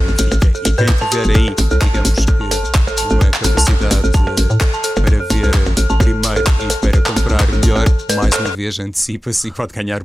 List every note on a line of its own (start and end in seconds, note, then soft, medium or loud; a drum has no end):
0.08 0.16 A1 medium
0.08 maracas soft
0.18 0.28 A1 loud
0.18 0.24 A4 medium
0.18 closed hi-hat loud
0.18 maracas loud
0.31 0.39 A1 loud
0.31 percussion blips soft
0.31 maracas soft
0.41 0.51 A1 medium
0.41 kick loud
0.41 maracas medium
0.55 0.58 A4 medium
0.55 maracas soft
0.65 0.75 A1 loud
0.65 closed hi-hat loud
0.65 percussion blips soft
0.65 maracas medium
0.78 0.86 A2 medium
0.78 0.81 B4 loud
0.78 maracas soft
0.88 kick loud
0.88 clap medium
0.88 maracas soft
1.01 1.04 A5 loud
1.01 percussion blips soft
1.01 maracas soft
1.12 1.15 G4 medium
1.12 closed hi-hat loud
1.12 maracas loud
1.24 1.41 G1 medium
1.24 maracas soft
1.34 1.40 A4 medium
1.34 kick loud
1.34 maracas medium
1.48 percussion blips soft
1.58 1.68 A1 loud
1.58 open hi-hat medium
1.58 percussion blips medium
1.58 maracas loud
1.71 1.79 C2 medium
1.71 1.74 A4 medium
1.71 maracas soft
1.81 1.85 A5 medium
1.81 kick loud
1.81 clap medium
1.81 percussion blips soft
1.81 maracas medium
1.94 2.02 A1 medium
1.94 1.99 A4 medium
1.94 maracas soft
2.05 2.14 A1 loud
2.05 open hi-hat medium
2.05 maracas loud
2.17 2.42 A1 loud
2.17 percussion blips soft
2.17 maracas soft
2.27 2.32 A4 medium
2.27 kick loud
2.27 percussion blips medium
2.27 maracas medium
2.41 2.66 G1 loud
2.41 2.44 A5 medium
2.51 2.57 A4 medium
2.51 open hi-hat medium
2.51 percussion blips soft
2.51 maracas medium
2.64 2.89 B1 medium
2.64 maracas soft
2.74 kick loud
2.74 clap medium
2.74 maracas medium
2.87 3.03 A1 loud
2.87 2.90 A4 medium
2.87 percussion blips soft
2.87 maracas soft
2.97 3.01 A5 medium
2.97 open hi-hat medium
2.97 maracas medium
3.10 3.18 A1 loud
3.10 3.15 A4 medium
3.10 maracas soft
3.21 kick loud
3.21 percussion blips soft
3.21 maracas medium
3.34 clap medium
3.44 3.54 A1 loud
3.44 3.48 A4 medium
3.44 open hi-hat medium
3.44 percussion blips medium
3.44 maracas loud
3.57 3.65 C2 medium
3.57 3.60 A5 medium
3.57 percussion blips soft
3.57 maracas soft
3.67 3.73 A4 medium
3.67 kick loud
3.67 clap medium
3.67 maracas medium
3.80 3.88 A1 medium
3.80 maracas soft
3.91 4.00 A1 loud
3.91 open hi-hat medium
3.91 percussion blips soft
3.91 maracas medium
4.04 4.11 A1 loud
4.04 4.07 A4 medium
4.04 maracas soft
4.14 4.23 A1 medium
4.14 4.18 A5 medium
4.14 kick loud
4.14 maracas soft
4.27 4.31 A4 medium
4.27 percussion blips soft
4.37 4.47 A1 loud
4.37 open hi-hat medium
4.37 maracas medium
4.50 4.58 A2 medium
4.50 maracas soft
4.61 4.64 A4 medium
4.61 kick loud
4.61 clap loud
4.61 percussion blips soft
4.61 maracas medium
4.73 4.76 A5 medium
4.73 maracas soft
4.83 4.89 A4 medium
4.83 open hi-hat medium
4.83 maracas medium
4.96 5.13 G1 medium
4.96 percussion blips soft
4.96 maracas soft
5.07 kick loud
5.07 maracas medium
5.20 5.23 A4 medium
5.30 5.40 A1 loud
5.30 5.34 A5 medium
5.30 open hi-hat medium
5.30 percussion blips soft
5.30 percussion blips medium
5.30 maracas medium
5.43 5.51 C2 medium
5.43 5.48 A4 medium
5.43 maracas soft
5.54 kick loud
5.54 clap medium
5.54 maracas soft
5.66 5.74 A1 medium
5.66 percussion blips soft
5.66 maracas soft
5.77 5.86 A1 loud
5.77 5.80 A4 medium
5.77 open hi-hat medium
5.77 maracas medium
5.90 6.15 A1 loud
5.90 5.93 A5 medium
5.90 maracas soft
6.00 6.06 A4 medium
6.00 kick loud
6.00 percussion blips soft
6.00 percussion blips medium
6.00 maracas medium
6.13 6.38 G1 loud
6.23 open hi-hat medium
6.23 maracas medium
6.36 6.61 B1 medium
6.36 6.39 A4 medium
6.36 percussion blips soft
6.36 maracas soft
6.47 6.50 A5 medium
6.47 kick loud
6.47 clap medium
6.47 maracas soft
6.59 6.76 A1 loud
6.59 6.64 A4 medium
6.59 maracas soft
6.70 open hi-hat medium
6.70 percussion blips soft
6.70 maracas medium
6.82 6.90 A1 loud
6.82 maracas soft
6.93 6.97 A4 medium
6.93 kick loud
6.93 maracas medium
7.06 7.09 A5 medium
7.06 clap medium
7.06 percussion blips soft
7.06 maracas soft
7.16 7.26 A1 loud
7.16 7.22 A4 medium
7.16 open hi-hat medium
7.16 percussion blips medium
7.16 maracas loud
7.29 7.37 C2 medium
7.29 maracas soft
7.40 kick loud
7.40 clap medium
7.40 percussion blips soft
7.40 maracas medium
7.52 7.60 A1 medium
7.52 7.55 A4 medium
7.52 maracas soft
7.63 7.72 A1 loud
7.63 7.67 A5 medium
7.63 kick medium
7.63 open hi-hat loud
7.63 maracas loud
7.76 7.83 A1 loud
7.76 7.80 A4 medium
7.76 percussion blips soft
7.76 maracas soft
7.86 kick loud
7.86 maracas medium
7.99 maracas soft
8.09 8.13 B4 medium
8.09 open hi-hat medium
8.09 percussion blips soft
8.09 maracas medium
8.22 8.30 A1 loud
8.22 maracas soft
8.33 8.36 A4 loud
8.33 clap loud
8.33 maracas soft
8.46 percussion blips soft
8.46 maracas soft